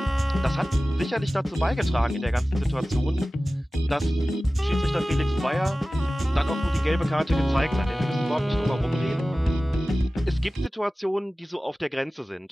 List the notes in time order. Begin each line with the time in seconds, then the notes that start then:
Already playing: C#4
0.06 C#2, kick, closed hi-hat
0.18 closed hi-hat, shekere
0.34 F#3, snare
0.45 C#3 E3, kick, snare, closed hi-hat, shekere
0.62 E4 F#4, muted fingered electric bass stroke, snare, closed hi-hat
0.72 C#2 C#3 B3 D#4 E4 G#4, kick, snare, closed hi-hat, shekere
0.90 snare
1.00 F#3, snare, closed hi-hat, shekere
1.16 C#3 D#3, snare, closed hi-hat
1.28 closed hi-hat, shekere
1.45 muted fingered electric bass stroke, snare
1.55 C#2 D#3 B3 D#4 E4 G#4, open hi-hat, shekere
1.70 C#3, snare
1.81 C#2 E3 B3 D#4 E4 F#4, closed hi-hat, shekere
1.85 snare
1.98 kick
2.10 G#3, closed hi-hat, shekere
2.26 C#2, kick, closed hi-hat
2.36 snare, closed hi-hat, shekere
2.52 F#3, snare
2.63 C#3 E3, kick, open hi-hat, shekere
2.80 E4 F#4, muted fingered electric bass stroke, snare, closed hi-hat
2.91 C#2 C#3 B3 D#4 E4 F#4, kick, snare, closed hi-hat, shekere
3.18 F#3, snare, closed hi-hat, shekere
3.34 C#3 D#3
3.46 closed hi-hat, shekere
3.63 muted fingered electric bass stroke
3.73 C#2 D#3 B3 D#4 E4 G#4, closed hi-hat, shekere
3.89 C#3, snare, closed hi-hat
4.00 C#2 E3 B3 D#4 E4 G#4, closed hi-hat, shekere
4.04 snare
4.19 snare
4.29 G#3, snare, closed hi-hat, shekere
4.44 C#2, kick, snare, closed hi-hat
4.55 G#4, closed hi-hat, shekere
4.72 F#3, snare
4.83 C#3 E3, kick, closed hi-hat, shekere
4.99 E4 G#4, muted fingered electric bass stroke, snare, closed hi-hat
5.10 C#2 C#3 D#4 E4 F#4, kick, closed hi-hat, shekere
5.14 B3
5.37 F#3 F#4, snare, closed hi-hat, shekere
5.52 C#3 D#3, snare, closed hi-hat
5.65 closed hi-hat, shekere
5.70 C#4
5.81 muted fingered electric bass stroke, snare
5.86 E4
5.92 C#2 D#3 B3 D#4 E4 F#4, snare, open hi-hat, shekere
5.99 C#4
6.09 C#3
6.19 C#2 B3 D#4 E4 F#4, muted clean electric guitar stroke, snare, closed hi-hat, shekere
6.24 C#4
6.36 kick
6.48 G#3, snare, closed hi-hat, shekere
6.63 C#2, kick, snare, closed hi-hat
6.75 snare, shekere
6.90 F#3
7.02 C#3 E3, snare, shekere
7.17 E4 F#4, muted fingered electric bass stroke, snare
7.30 C#2 E3 B3 C#4 D#4 E4 F#4, kick, crash
7.35 C#3
7.56 D#3 B3, kick, ride bell
7.61 B2
7.72 C#2 F#3, snare, ride bell
7.84 B2 B3, kick, ride bell
7.99 C#3 E3, snare
8.11 D#3 B3 D#4 E4 F#4, ride bell
8.26 snare, ride bell
8.38 C#3 G#3, snare, ride bell
8.43 G#2
8.52 E3, kick, snare
8.64 B2 C#3 B3 D#4 E4 F#4, snare, ride bell
8.80 E2 E3, kick, snare
8.92 D#3 B3 D#4 E4 F#4, ride bell
9.08 C#3, snare
9.19 F#2 E3 F#3, ride bell
9.33 C#2 E2 E3
9.46 C#2 E3 B3 D#4 E4 F#4, kick, ride bell
9.73 D#3 B3 D#4 E4 F#4, kick, ride bell
9.88 B1 F#3, snare, ride bell
10.00 kick, ride bell
10.15 B1 E3, snare
10.27 D#3, open hi-hat
10.43 snare, ride bell
10.55 G#1 B3 D#4 E4 F#4, ride bell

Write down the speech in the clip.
Das hat sicherlich dazu beigetragen in der ganzen Situation, dass Schiedsrichter Felix Zweier dann auch nur die gelbe Karte gezeigt hat. Denn wir müssen überhaupt nicht drum herum reden. Es gibt Situationen, die so auf der Grenze sind.